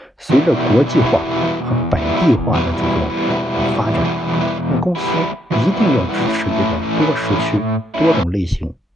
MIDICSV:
0, 0, Header, 1, 3, 480
1, 0, Start_track
1, 0, Tempo, 744417
1, 199, Time_signature, 4, 2, 24, 8
1, 5309, End_track
2, 0, Start_track
2, 0, Title_t, "Overdriven electric guitar"
2, 0, Program_c, 0, 29
2, 195, Note_on_c, 0, 40, 61
2, 202, Note_on_c, 0, 47, 71
2, 205, Note_on_c, 0, 52, 69
2, 208, Note_on_c, 0, 59, 70
2, 210, Note_on_c, 0, 55, 72
2, 213, Note_on_c, 0, 64, 84
2, 550, Note_off_c, 0, 64, 0
2, 553, Note_on_c, 0, 64, 51
2, 559, Note_off_c, 0, 59, 0
2, 561, Note_on_c, 0, 59, 46
2, 563, Note_off_c, 0, 55, 0
2, 565, Note_off_c, 0, 52, 0
2, 565, Note_on_c, 0, 55, 44
2, 568, Note_on_c, 0, 52, 38
2, 671, Note_off_c, 0, 47, 0
2, 672, Note_off_c, 0, 40, 0
2, 675, Note_on_c, 0, 40, 80
2, 678, Note_off_c, 0, 52, 0
2, 679, Note_off_c, 0, 55, 0
2, 679, Note_on_c, 0, 47, 70
2, 680, Note_on_c, 0, 52, 66
2, 682, Note_on_c, 0, 55, 80
2, 683, Note_off_c, 0, 64, 0
2, 686, Note_off_c, 0, 59, 0
2, 686, Note_on_c, 0, 64, 89
2, 689, Note_on_c, 0, 59, 78
2, 913, Note_off_c, 0, 52, 0
2, 916, Note_off_c, 0, 55, 0
2, 916, Note_on_c, 0, 52, 61
2, 918, Note_on_c, 0, 55, 61
2, 922, Note_off_c, 0, 59, 0
2, 925, Note_on_c, 0, 59, 65
2, 927, Note_off_c, 0, 64, 0
2, 930, Note_on_c, 0, 64, 74
2, 1035, Note_off_c, 0, 59, 0
2, 1037, Note_off_c, 0, 64, 0
2, 1038, Note_off_c, 0, 55, 0
2, 1043, Note_off_c, 0, 52, 0
2, 1158, Note_off_c, 0, 47, 0
2, 1267, Note_on_c, 0, 64, 53
2, 1273, Note_on_c, 0, 59, 52
2, 1279, Note_on_c, 0, 55, 55
2, 1281, Note_on_c, 0, 52, 53
2, 1381, Note_off_c, 0, 52, 0
2, 1381, Note_off_c, 0, 55, 0
2, 1383, Note_on_c, 0, 52, 65
2, 1389, Note_off_c, 0, 59, 0
2, 1389, Note_on_c, 0, 55, 64
2, 1395, Note_off_c, 0, 64, 0
2, 1397, Note_on_c, 0, 59, 73
2, 1397, Note_on_c, 0, 64, 68
2, 1504, Note_off_c, 0, 59, 0
2, 1505, Note_off_c, 0, 55, 0
2, 1509, Note_off_c, 0, 64, 0
2, 1513, Note_off_c, 0, 52, 0
2, 1628, Note_off_c, 0, 40, 0
2, 1631, Note_on_c, 0, 40, 68
2, 1634, Note_on_c, 0, 47, 68
2, 1636, Note_on_c, 0, 52, 69
2, 1641, Note_on_c, 0, 55, 70
2, 1645, Note_on_c, 0, 64, 78
2, 1646, Note_on_c, 0, 59, 81
2, 1749, Note_off_c, 0, 64, 0
2, 1751, Note_off_c, 0, 59, 0
2, 1752, Note_on_c, 0, 64, 56
2, 1755, Note_off_c, 0, 55, 0
2, 1759, Note_on_c, 0, 59, 59
2, 1763, Note_on_c, 0, 55, 44
2, 1767, Note_off_c, 0, 52, 0
2, 1770, Note_on_c, 0, 52, 50
2, 1991, Note_off_c, 0, 59, 0
2, 1992, Note_off_c, 0, 64, 0
2, 1994, Note_off_c, 0, 40, 0
2, 1994, Note_on_c, 0, 64, 56
2, 1996, Note_off_c, 0, 47, 0
2, 1998, Note_off_c, 0, 55, 0
2, 1999, Note_on_c, 0, 59, 52
2, 2005, Note_on_c, 0, 55, 53
2, 2007, Note_off_c, 0, 52, 0
2, 2010, Note_on_c, 0, 52, 46
2, 2122, Note_off_c, 0, 55, 0
2, 2122, Note_on_c, 0, 40, 69
2, 2123, Note_on_c, 0, 47, 67
2, 2124, Note_off_c, 0, 59, 0
2, 2126, Note_off_c, 0, 52, 0
2, 2128, Note_on_c, 0, 52, 65
2, 2130, Note_on_c, 0, 55, 65
2, 2132, Note_on_c, 0, 59, 72
2, 2135, Note_off_c, 0, 64, 0
2, 2138, Note_on_c, 0, 64, 81
2, 2476, Note_off_c, 0, 59, 0
2, 2477, Note_off_c, 0, 64, 0
2, 2479, Note_off_c, 0, 55, 0
2, 2479, Note_on_c, 0, 64, 52
2, 2483, Note_on_c, 0, 59, 52
2, 2487, Note_off_c, 0, 52, 0
2, 2487, Note_on_c, 0, 55, 49
2, 2489, Note_on_c, 0, 52, 44
2, 2591, Note_off_c, 0, 40, 0
2, 2595, Note_off_c, 0, 47, 0
2, 2598, Note_on_c, 0, 40, 84
2, 2599, Note_off_c, 0, 55, 0
2, 2600, Note_off_c, 0, 52, 0
2, 2602, Note_on_c, 0, 47, 70
2, 2603, Note_on_c, 0, 52, 86
2, 2604, Note_off_c, 0, 59, 0
2, 2607, Note_on_c, 0, 55, 76
2, 2608, Note_off_c, 0, 64, 0
2, 2610, Note_on_c, 0, 64, 70
2, 2611, Note_on_c, 0, 59, 79
2, 2835, Note_off_c, 0, 52, 0
2, 2835, Note_off_c, 0, 55, 0
2, 2837, Note_on_c, 0, 52, 63
2, 2839, Note_off_c, 0, 59, 0
2, 2843, Note_on_c, 0, 55, 65
2, 2847, Note_on_c, 0, 59, 69
2, 2851, Note_off_c, 0, 64, 0
2, 2853, Note_on_c, 0, 64, 66
2, 2958, Note_off_c, 0, 59, 0
2, 2959, Note_off_c, 0, 64, 0
2, 2961, Note_off_c, 0, 55, 0
2, 2967, Note_off_c, 0, 52, 0
2, 3078, Note_off_c, 0, 40, 0
2, 3080, Note_off_c, 0, 47, 0
2, 3194, Note_on_c, 0, 64, 61
2, 3201, Note_on_c, 0, 59, 62
2, 3203, Note_on_c, 0, 55, 55
2, 3210, Note_on_c, 0, 52, 56
2, 3313, Note_off_c, 0, 52, 0
2, 3315, Note_on_c, 0, 52, 59
2, 3319, Note_off_c, 0, 59, 0
2, 3320, Note_off_c, 0, 55, 0
2, 3326, Note_on_c, 0, 59, 70
2, 3327, Note_on_c, 0, 55, 61
2, 3328, Note_off_c, 0, 64, 0
2, 3330, Note_on_c, 0, 64, 68
2, 3428, Note_off_c, 0, 55, 0
2, 3428, Note_off_c, 0, 59, 0
2, 3431, Note_off_c, 0, 64, 0
2, 3433, Note_off_c, 0, 52, 0
2, 3555, Note_on_c, 0, 40, 69
2, 3559, Note_on_c, 0, 47, 74
2, 3560, Note_on_c, 0, 52, 76
2, 3563, Note_on_c, 0, 55, 78
2, 3567, Note_on_c, 0, 59, 75
2, 3573, Note_on_c, 0, 64, 76
2, 3674, Note_off_c, 0, 59, 0
2, 3675, Note_off_c, 0, 64, 0
2, 3677, Note_on_c, 0, 64, 58
2, 3680, Note_off_c, 0, 55, 0
2, 3682, Note_on_c, 0, 59, 58
2, 3687, Note_off_c, 0, 52, 0
2, 3688, Note_on_c, 0, 55, 52
2, 3690, Note_on_c, 0, 52, 51
2, 3916, Note_off_c, 0, 40, 0
2, 3918, Note_off_c, 0, 47, 0
2, 3918, Note_off_c, 0, 59, 0
2, 3919, Note_off_c, 0, 64, 0
2, 3922, Note_on_c, 0, 64, 58
2, 3923, Note_off_c, 0, 55, 0
2, 3926, Note_on_c, 0, 59, 62
2, 3930, Note_on_c, 0, 55, 57
2, 3931, Note_off_c, 0, 52, 0
2, 3934, Note_on_c, 0, 52, 46
2, 4027, Note_off_c, 0, 59, 0
2, 4029, Note_off_c, 0, 55, 0
2, 4033, Note_on_c, 0, 45, 81
2, 4036, Note_off_c, 0, 52, 0
2, 4038, Note_on_c, 0, 52, 81
2, 4045, Note_on_c, 0, 57, 74
2, 4045, Note_on_c, 0, 61, 69
2, 4048, Note_off_c, 0, 64, 0
2, 4050, Note_on_c, 0, 64, 68
2, 4392, Note_off_c, 0, 64, 0
2, 4394, Note_on_c, 0, 64, 57
2, 4397, Note_off_c, 0, 61, 0
2, 4404, Note_on_c, 0, 61, 53
2, 4410, Note_off_c, 0, 57, 0
2, 4413, Note_on_c, 0, 57, 44
2, 4505, Note_off_c, 0, 45, 0
2, 4512, Note_off_c, 0, 52, 0
2, 4513, Note_on_c, 0, 45, 74
2, 4515, Note_on_c, 0, 52, 80
2, 4517, Note_off_c, 0, 61, 0
2, 4518, Note_off_c, 0, 57, 0
2, 4521, Note_on_c, 0, 57, 87
2, 4523, Note_off_c, 0, 64, 0
2, 4524, Note_on_c, 0, 61, 81
2, 4526, Note_on_c, 0, 64, 78
2, 4755, Note_off_c, 0, 52, 0
2, 4758, Note_on_c, 0, 52, 59
2, 4761, Note_off_c, 0, 61, 0
2, 4763, Note_off_c, 0, 57, 0
2, 4766, Note_on_c, 0, 57, 68
2, 4769, Note_on_c, 0, 61, 62
2, 4770, Note_off_c, 0, 64, 0
2, 4773, Note_on_c, 0, 64, 69
2, 4874, Note_off_c, 0, 61, 0
2, 4877, Note_off_c, 0, 57, 0
2, 4880, Note_off_c, 0, 64, 0
2, 4883, Note_off_c, 0, 52, 0
2, 4996, Note_off_c, 0, 45, 0
2, 5122, Note_on_c, 0, 64, 62
2, 5125, Note_on_c, 0, 61, 52
2, 5133, Note_on_c, 0, 57, 53
2, 5240, Note_off_c, 0, 57, 0
2, 5246, Note_off_c, 0, 61, 0
2, 5246, Note_on_c, 0, 52, 67
2, 5247, Note_on_c, 0, 57, 68
2, 5252, Note_off_c, 0, 64, 0
2, 5254, Note_on_c, 0, 61, 69
2, 5255, Note_on_c, 0, 64, 69
2, 5309, Note_off_c, 0, 52, 0
2, 5309, Note_off_c, 0, 57, 0
2, 5309, Note_off_c, 0, 61, 0
2, 5309, Note_off_c, 0, 64, 0
2, 5309, End_track
3, 0, Start_track
3, 0, Title_t, "Muted overdriven electric guitar strokes"
3, 1039, Note_on_c, 9, 29, 41
3, 1104, Note_off_c, 9, 29, 0
3, 1511, Note_on_c, 9, 29, 39
3, 1576, Note_off_c, 9, 29, 0
3, 2962, Note_on_c, 9, 29, 41
3, 3026, Note_off_c, 9, 29, 0
3, 3434, Note_on_c, 9, 29, 44
3, 3498, Note_off_c, 9, 29, 0
3, 4882, Note_on_c, 9, 29, 36
3, 4946, Note_off_c, 9, 29, 0
3, 5309, End_track
0, 0, End_of_file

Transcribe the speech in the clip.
随着国际化和本地化的这种呃发展，那公司一定要支持这个多时区、多种类型、